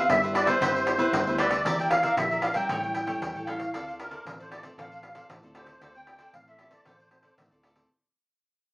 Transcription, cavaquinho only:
0.09 muted cavaquinho stroke soft
0.22 0.34 B4 soft
0.22 0.33 C5 soft
0.22 0.34 E5 soft
0.34 0.47 G4 soft
0.34 0.46 B4 medium
0.34 0.46 C5 medium
0.34 0.45 E5 medium
0.46 0.59 B4 medium
0.46 0.60 C5 medium
0.46 0.59 E5 medium
0.61 0.73 G4 medium
0.61 0.73 B4 medium
0.61 0.73 C5 medium
0.61 0.74 E5 medium
0.75 0.86 B4 soft
0.75 0.86 C5 soft
0.75 0.86 E5 soft
0.87 muted cavaquinho stroke soft
0.98 1.24 B4 medium
0.98 1.25 C5 medium
0.98 1.24 E5 medium
1.27 1.38 B4 soft
1.27 1.38 C5 soft
1.27 1.39 E5 medium
1.39 1.51 G4 medium
1.39 1.50 B4 medium
1.39 1.51 C5 medium
1.39 1.49 E5 medium
1.50 1.64 B4 soft
1.50 1.64 C5 soft
1.50 1.63 E5 medium
1.65 1.77 G4 medium
1.65 1.77 A#4 medium
1.65 1.78 D5 medium
1.65 1.78 E5 medium
1.79 2.03 A#4 soft
1.79 2.02 D5 soft
1.79 2.02 E5 soft
2.03 2.16 A#4 medium
2.03 2.15 D5 medium
2.03 2.16 E5 medium
2.18 muted cavaquinho stroke soft
2.31 2.42 A#4 soft
2.31 2.43 D5 soft
2.31 2.42 E5 soft
2.42 2.55 G4 soft
2.42 2.55 A#4 soft
2.42 2.53 D5 medium
2.42 2.54 E5 medium
2.54 2.68 A#4 medium
2.54 2.67 D5 medium
2.54 2.68 E5 medium
2.69 2.81 E4 medium
2.69 2.82 A4 medium
2.69 2.82 C#5 medium
2.69 2.82 G5 medium
2.83 2.94 A4 soft
2.83 2.94 C#5 soft
2.83 2.95 G5 soft
2.95 muted cavaquinho stroke soft
3.07 3.33 A4 medium
3.07 3.33 C#5 medium
3.07 3.32 G5 medium
3.35 3.46 A4 soft
3.35 3.46 C#5 soft
3.35 3.47 G5 medium
3.47 3.59 E4 medium
3.47 3.59 A4 medium
3.47 3.58 C#5 medium
3.47 3.58 G5 medium
3.59 3.72 A4 soft
3.59 3.72 C#5 soft
3.59 3.71 G5 medium
3.74 3.85 F4 medium
3.74 3.86 A4 medium
3.74 3.86 C5 medium
3.74 3.86 D5 medium
3.88 4.11 A4 soft
3.88 4.10 C5 soft
3.88 4.09 D5 soft
4.11 4.24 A4 medium
4.11 4.24 C5 medium
4.11 4.23 D5 medium
4.26 muted cavaquinho stroke soft
4.40 4.50 A4 soft
4.40 4.50 C5 soft
4.40 4.51 D5 medium
4.51 4.63 F4 soft
4.51 4.63 A4 medium
4.51 4.62 C5 medium
4.51 4.61 D5 medium
4.63 4.76 A4 medium
4.63 4.76 C5 medium
4.63 4.75 D5 medium
4.78 4.90 F4 medium
4.78 4.90 A4 medium
4.78 4.90 C5 medium
4.78 4.90 D5 medium
4.91 5.02 A4 soft
4.91 5.02 C5 soft
4.91 5.02 D5 soft
5.03 muted cavaquinho stroke soft
5.15 5.41 A4 medium
5.15 5.41 C5 medium
5.15 5.41 D5 medium
5.43 5.54 A4 soft
5.43 5.55 C5 medium
5.43 5.55 D5 soft
5.55 5.67 F4 medium
5.55 5.67 A4 medium
5.55 5.66 C5 medium
5.55 5.65 D5 medium
5.66 5.80 A4 soft
5.66 5.80 C5 soft
5.66 5.79 D5 soft
5.82 5.94 F4 medium
5.82 5.94 A4 medium
5.82 5.94 C5 medium
5.82 5.94 D5 medium
5.96 6.19 A4 soft
5.96 6.18 C5 soft
6.19 6.32 A4 medium
6.19 6.32 C5 medium
6.19 6.32 D5 medium
6.34 muted cavaquinho stroke soft
6.47 6.58 A4 soft
6.47 6.58 C5 soft
6.47 6.59 D5 medium
6.59 6.71 F4 medium
6.59 6.71 A4 medium
6.59 6.70 C5 medium
6.59 6.69 D5 medium
6.70 6.84 A4 medium
6.70 6.84 C5 medium
6.70 6.84 D5 medium
6.85 6.98 F4 medium
6.85 6.98 A4 medium
6.85 6.98 C5 medium
6.85 6.98 D5 medium
6.99 7.10 A4 soft
6.99 7.10 C5 soft
6.99 7.10 D5 medium
7.11 muted cavaquinho stroke soft
7.23 7.50 A4 medium
7.23 7.49 C5 medium
7.23 7.49 D5 medium
7.51 7.62 A4 soft
7.51 7.63 C5 soft
7.51 7.63 D5 medium
7.63 7.75 F4 medium
7.63 7.76 A4 medium
7.63 7.75 C5 medium
7.63 7.74 D5 medium
7.75 7.89 A4 soft
7.75 7.89 C5 soft
7.75 7.88 D5 soft

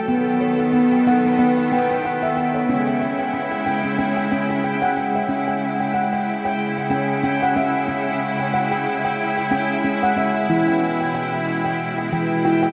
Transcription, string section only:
0.00 2.65 A4 medium
0.08 2.66 D#3 medium
0.08 2.66 B3 medium
2.70 5.27 C#3 medium
2.70 5.27 G#3 medium
2.70 5.27 E4 medium
5.29 10.46 C#3 medium
5.29 12.72 G#3 medium
5.29 12.72 E4 medium
10.49 12.72 B2 medium

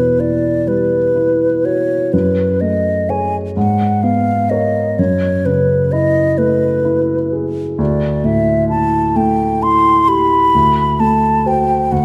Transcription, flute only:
0.00 0.22 B4 soft
0.20 0.69 D5 soft
0.68 1.67 B4 soft
1.65 2.15 C#5 medium
2.13 2.62 B4 soft
2.61 3.11 D#5 soft
3.10 3.36 G#5 medium
3.57 4.04 F#5 medium
4.03 4.51 F5 medium
4.50 5.00 D#5 medium
4.99 5.47 C#5 medium
5.46 5.93 B4 medium
5.92 6.39 D#5 medium
6.38 7.33 B4 medium
7.79 8.27 D5 medium
8.25 8.69 E5 medium
8.69 9.18 A5 medium
9.16 9.64 G5 medium
9.63 10.10 C6 medium
10.08 11.01 B5 medium
11.00 11.49 A5 medium
11.47 11.93 G5 medium
11.92 12.05 F#5 medium

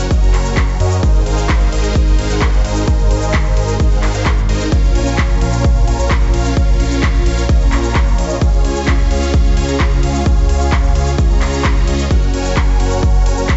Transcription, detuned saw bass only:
0.11 0.20 F#1 loud
0.22 0.78 F#1 loud
0.80 1.01 F#2 loud
1.03 1.24 G#1 loud
1.26 1.70 G#1 loud
1.72 2.16 G#1 loud
2.18 2.28 G#1 loud
2.30 2.62 G#1 loud
2.64 2.85 G#1 loud
2.88 3.08 G#1 loud
3.10 3.54 G#1 loud
3.57 3.78 G#1 loud
3.80 3.89 G#1 loud
3.92 4.12 G#1 loud
4.15 4.47 G#1 loud
4.49 4.70 G#1 loud
4.72 4.93 A#1 loud
4.95 5.39 A#1 loud
5.41 5.85 A#1 loud
5.87 5.97 A#1 loud
5.99 6.31 A#1 loud
6.34 6.54 A#1 loud
6.57 6.78 A#1 loud
6.80 7.24 A#1 loud
7.26 7.47 A#1 loud
7.49 7.58 A#1 loud
7.61 8.16 A#1 loud
8.18 8.39 A#1 loud
8.42 8.62 C#2 loud
8.65 9.08 C#2 loud
9.11 9.54 C#2 loud
9.57 9.66 C#2 loud
9.68 10.01 C#2 loud
10.03 10.24 C#2 loud
10.26 10.47 C#2 loud
10.49 10.93 C#2 loud
10.95 11.16 C#2 loud
11.18 11.28 C#2 loud
11.30 11.85 C#2 loud
11.88 12.08 C#2 medium
12.11 12.31 F#1 loud
12.34 12.78 F#1 loud
12.80 13.24 F#1 loud
13.26 13.35 F#1 loud
13.38 13.56 F#1 loud

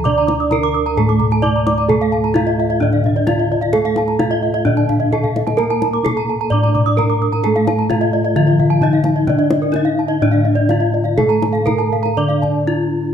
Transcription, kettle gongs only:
0.00 0.96 D2 medium
0.05 1.40 D5 medium
0.52 0.60 D#4 soft
0.97 2.32 A2 medium
1.43 1.51 D#4 soft
1.89 3.24 A4 medium
2.35 2.43 D#4 soft
2.81 4.16 A2 soft
3.27 3.35 D#4 soft
3.73 5.08 A4 medium
4.19 4.27 D#4 soft
4.65 6.00 A#2 medium
5.11 5.19 D#4 soft
5.57 6.93 A#4 medium
6.04 6.12 D#4 soft
6.51 7.85 A2 medium
6.98 7.06 D#4 soft
7.44 8.78 A4 soft
7.90 7.98 D#4 soft
8.36 9.71 D3 medium
8.82 8.90 D#4 soft
9.27 10.65 D4 medium
9.74 9.82 D#4 soft
10.21 11.63 A2 medium
10.69 10.77 D#4 soft
11.18 12.64 A4 medium
11.68 11.76 D#4 soft
12.17 13.13 D3 soft
12.67 12.75 D#4 soft

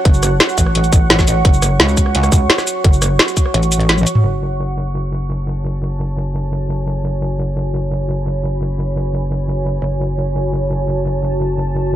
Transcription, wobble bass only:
0.05 0.39 F#1 loud
0.58 1.43 A1 loud
1.45 1.78 F#1 loud
1.80 2.31 C#2 loud
2.32 2.48 C#2 loud
2.84 3.18 F#1 loud
3.54 4.05 A1 loud
4.24 9.80 F#1 medium
9.82 11.96 F#1 medium

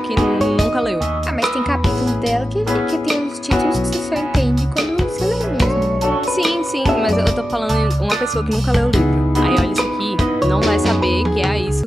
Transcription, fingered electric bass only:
0.18 muted fingered electric bass stroke soft
0.40 0.55 G#2 medium
0.83 muted fingered electric bass stroke soft
1.01 1.34 D#2 medium
1.66 1.81 E2 medium
1.85 2.18 A1 medium
2.26 2.77 A1 medium
3.51 muted fingered electric bass stroke soft
3.74 3.90 B1 medium
4.16 muted fingered electric bass stroke soft
4.35 4.68 C#2 medium
5.20 5.52 A#1 medium
5.60 6.11 B1 medium
6.86 muted fingered electric bass stroke soft
7.08 7.23 F#2 medium
7.51 muted fingered electric bass stroke soft
7.69 8.02 C#2 medium
8.33 8.49 D2 medium
8.54 8.86 C2 medium
8.94 9.45 C#2 medium
10.19 muted fingered electric bass stroke soft
10.43 10.58 C#2 medium
10.63 10.80 E2 medium
10.84 10.99 F#2 medium
11.04 11.26 E2 medium
11.26 11.59 D#2 medium
11.67 11.82 C#2 medium

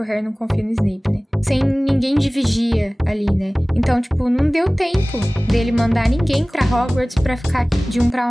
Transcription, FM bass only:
0.50 0.60 G#1 loud
0.78 0.88 G#1 loud
1.05 1.16 G#1 loud
1.33 1.44 G#1 medium
1.47 1.57 G#1 medium
1.61 1.71 G#1 loud
1.89 1.99 G#1 loud
2.16 2.27 G#1 loud
2.44 2.55 F#1 medium
2.72 2.82 E1 loud
3.00 3.10 E1 medium
3.27 3.38 E1 loud
3.55 3.66 E1 loud
3.69 3.80 E1 medium
3.83 3.94 E1 loud
4.11 4.21 E1 medium
4.39 4.49 E1 loud
4.66 4.77 F#1 loud
4.94 5.05 G#1 loud
5.22 5.33 G#1 medium
5.36 5.46 G#1 medium
5.50 5.60 G#1 medium
5.78 5.88 G#1 medium
5.91 6.02 G#1 medium
6.19 6.30 G#1 medium
6.33 6.44 G#1 loud
6.61 6.72 G#1 medium
6.89 6.99 F#1 medium
7.17 7.27 E1 loud
7.44 7.55 E1 loud
7.58 7.69 E1 medium
7.72 7.82 E1 loud
8.00 8.10 E1 medium

